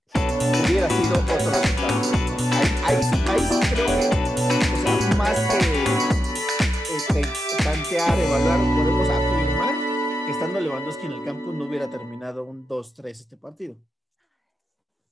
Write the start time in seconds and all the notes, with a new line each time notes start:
0.15 B1 B3 D4 F#4 A4 B4 C#5 A5, kick, closed hi-hat, tambourine
0.29 closed hi-hat, tambourine
0.40 B2, muted clean electric guitar stroke, open hi-hat
0.53 D4 F#4 A4 B4, finger snap, tambourine
0.65 B1, kick, clap, closed hi-hat
0.79 closed hi-hat, tambourine
0.89 A2 G3 B3 C#4 E4 F#4 G4 B4 C#5 F#5, open hi-hat
1.03 A2, tambourine
1.15 A1, finger snap, kick, closed hi-hat, tambourine
1.28 B3 E4 F#4 G4 C#5, clap, closed hi-hat, tambourine
1.39 A2, muted clean electric guitar stroke, open hi-hat
1.52 B3 E4 F#4 G4 C#5, muted fingered electric bass stroke, tambourine
1.64 A1, kick, clap, closed hi-hat, tambourine
1.77 C#4 F#4 G4 B4, closed hi-hat, tambourine
1.88 A2 B3 D4 F#4 A4 C#5, finger snap, open hi-hat
2.03 tambourine
2.13 B1 D4 F#4 A4 B4 A5, kick, closed hi-hat, tambourine
2.27 closed hi-hat, tambourine
2.38 B2, muted clean electric guitar stroke, open hi-hat
2.51 D4 F#4 A4 B4, finger snap, tambourine
2.63 B1, kick, clap, closed hi-hat, tambourine
2.77 closed hi-hat, tambourine
2.87 B2 B3 D4 F#4 A4 C#5, open hi-hat
3.01 B2, tambourine
3.12 E2 D4 E4 G4 B4 D5 G5, kick, closed hi-hat, tambourine
3.25 B3 E4 F#4 G4 D5, finger snap, closed hi-hat, tambourine
3.37 E1, muted clean electric guitar stroke, open hi-hat
3.50 B3 E4 F#4 G4 D5, tambourine
3.62 E2, kick, clap, closed hi-hat, tambourine
3.75 D4 E4 G4 B4, clap, closed hi-hat, tambourine
3.86 E1 B3 D4 F#4 A4 C#5, open hi-hat
4.01 tambourine
4.11 B1 D4 F#4 A4 B4 A5, kick, closed hi-hat, tambourine
4.25 closed hi-hat, tambourine
4.36 B2, muted clean electric guitar stroke, open hi-hat
4.50 D4 F#4 A4 B4, finger snap, tambourine
4.62 B1, kick, clap, closed hi-hat, tambourine
4.75 closed hi-hat, tambourine
4.86 A2 G3 B3 C#4 E4 F#4 G4 B4 C#5 F#5 B5, open hi-hat
5.00 A2, tambourine
5.11 A1, finger snap, kick, closed hi-hat, tambourine
5.24 B3 E4 F#4 G4 C#5, clap, closed hi-hat, tambourine
5.35 A2, muted clean electric guitar stroke, open hi-hat
5.49 B3 E4 F#4 G4 C#5, muted fingered electric bass stroke, tambourine
5.61 A1, kick, clap, closed hi-hat, tambourine
5.74 C#4 F#4 G4 B4, closed hi-hat, tambourine
5.85 A2 B3 D4 F#4 A4 C#5, finger snap, open hi-hat
6.00 tambourine
6.10 A4 D5, kick, closed hi-hat, tambourine
6.24 closed hi-hat, tambourine
6.35 open hi-hat
6.49 finger snap, tambourine
6.60 kick, clap, closed hi-hat, tambourine
6.73 closed hi-hat, tambourine
6.85 open hi-hat
6.99 tambourine
7.09 G4 E5 D6, kick, closed hi-hat, tambourine
7.23 finger snap, closed hi-hat, tambourine
7.35 open hi-hat
7.49 tambourine
7.59 kick, clap, closed hi-hat, tambourine
7.73 clap, closed hi-hat, tambourine
7.84 open hi-hat
7.99 tambourine
8.06 B1 B3 D4 F#4 A4 B4 C#5 B5, kick, crash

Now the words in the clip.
hubiera sido otro resultado, ¿no? Ahí, ahí, sí, ahí sí creo que, o sea, más que eh, tantear, evaluar, podemos afirmar que estando Lewandowski en el campo no hubiera terminado un 2-3 este partido.